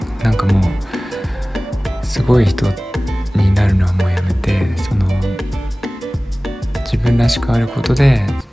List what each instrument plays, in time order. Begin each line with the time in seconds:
0.01 808-style bass G1, synth pluck A3 B3 D4 F#4, kick, shaker
0.19 nylon-string guitar F#4 D5, shaker
0.32 nylon-string guitar D4 B4, shaker
0.49 808-style bass G1, synth pluck A3 B3 D4 F#4, finger snap, cross-stick, shaker
0.63 nylon-string guitar D4 A4, kick, shaker
0.81 shaker
0.93 synth pluck A3 B3 D4 F#4, nylon-string guitar C4 A4, finger snap, cross-stick
1.11 nylon-string guitar D4 B4, shaker
1.24 808-style bass F#1, kick, shaker
1.42 shaker
1.55 synth pluck A3 B3 D4 F#4, nylon-string guitar F#4 D5, finger snap, cross-stick
1.72 808-style bass G1, shaker
1.85 nylon-string guitar G4 E5, finger snap, kick, cross-stick, shaker
2.03 808-style bass G1, shaker
2.16 808-style bass A1, synth pluck B3 C4 E4 G4, nylon-string guitar G4 D5, finger snap, cross-stick
2.34 nylon-string guitar G4 E5, kick, shaker
2.46 synth pluck B3 C4 E4 G4, kick, shaker
2.64 nylon-string guitar F#4 D5, shaker
2.77 nylon-string guitar E4 C5, shaker
2.94 808-style bass A1, synth pluck B3 C4 E4 G4, finger snap, cross-stick, shaker
3.07 nylon-string guitar C4 A4, kick, shaker
3.26 shaker
3.38 808-style bass D2, synth pluck A3 C4 E4 G4, nylon-string guitar C4 A4
3.56 nylon-string guitar E4 C5, shaker
3.69 kick, shaker
3.87 shaker
4.00 nylon-string guitar F#4 D5, finger snap, cross-stick
4.17 finger snap, cross-stick, shaker
4.30 808-style bass C2, kick, shaker
4.48 nylon-string guitar E4 C5, shaker
4.60 808-style bass E2, synth pluck A3 C4 E4 G4
4.78 nylon-string guitar C4 A4, kick, shaker
4.91 808-style bass G1, synth pluck A3 B3 D4 F#4, kick, shaker
5.09 nylon-string guitar F#4 D5, shaker
5.22 nylon-string guitar D4 B4, shaker
5.39 808-style bass G1, synth pluck A3 B3 D4 F#4, finger snap, cross-stick, shaker
5.52 nylon-string guitar D4 A4, kick, shaker
5.71 shaker
5.83 synth pluck A3 B3 D4 F#4, nylon-string guitar C4 A4, finger snap, cross-stick
6.01 nylon-string guitar D4 B4, shaker
6.14 808-style bass F#1, kick, shaker
6.32 shaker
6.44 synth pluck A3 B3 D4 F#4, nylon-string guitar F#4 D5, finger snap, cross-stick
6.62 808-style bass G1, shaker
6.75 nylon-string guitar G4 E5, finger snap, kick, cross-stick, shaker
6.93 808-style bass G1, shaker
7.05 808-style bass A1, synth pluck B3 C4 E4 G4, nylon-string guitar G4 D5, finger snap, cross-stick
7.24 nylon-string guitar G4 E5, kick, shaker
7.36 synth pluck B3 C4 E4 G4, kick, shaker
7.54 nylon-string guitar F#4 D5, shaker
7.67 nylon-string guitar E4 C5
7.84 808-style bass A1, synth pluck B3 C4 E4 G4, finger snap, cross-stick, shaker
7.97 nylon-string guitar C4 A4, kick, shaker
8.16 shaker
8.28 808-style bass D2, synth pluck A3 C4 E4 G4, nylon-string guitar C4 G4, shaker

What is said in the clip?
なんかもうすごい人になるのはもうやめてその自分らしくあることで